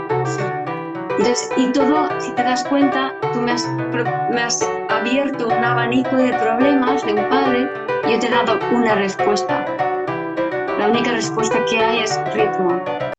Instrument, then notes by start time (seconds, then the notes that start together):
lute
0.09 C3 F#4 A4
0.25 E4 G4
0.38 D3 D4 F#4
0.66 E3 E4 G4
0.95 F#3
1.10 G4 B4
1.21 G3 F#4 A4
1.51 A3 G4 B4
1.80 F#3 F#4 A4
1.95 D4 F#4
2.10 E3 E4 G4
2.37 D4 F#4
2.65 C4 E4
2.81 D4 F#4
2.92 E4 G4
3.22 D3 F#4 A4
3.50 A3 E4
3.64 C3
3.78 B2
3.92 C3
4.05 D3 D4 F#4
4.33 E3
4.61 F#3 F#4 A4
4.89 G3 D4 G4
5.33 E3
5.50 D3 D4 F#4
5.63 C3
5.78 B2
6.04 C4 E4
6.19 B3 D4
6.32 D4 F#4
6.60 B3 D4 G4
6.87 G3 F#4 A4
7.02 E4 G4
7.17 A3 D4 F#4
7.32 F#4 A4
7.45 B3 D4 G4
7.75 A3
7.88 G4 B4
8.03 G3 F#4 A4
8.32 F#3 G4 B4
8.47 E4 G4
8.60 E3 F#4 A4
8.89 F#3 E4 G4
9.19 A3 C4 F#4
9.49 G3 B3 D4
9.66 C4 E4
9.78 F#3 D4 F#4
10.07 E3 E4 G4
10.37 G3 C4 E4
10.51 D4 F#4
10.67 F#3 E4 G4
10.81 F#4 A4
10.93 E3 E4 G4
11.23 D3
11.39 F#4 A4
11.51 E3 G4 B4
11.79 F#3 F#4 A4
11.96 E4 G4
12.09 D3 D4 F#4
12.26 C4 E4
12.38 E3 D4 F#4
12.69 F#3
12.86 B3 D4
13.00 G3 C4 E4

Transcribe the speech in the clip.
Sí. Entonces, y todo, si te das cuenta, tú me has, me has abierto un abanico de problemas de un padre y yo te he dado una respuesta. La única respuesta que hay es ritmo,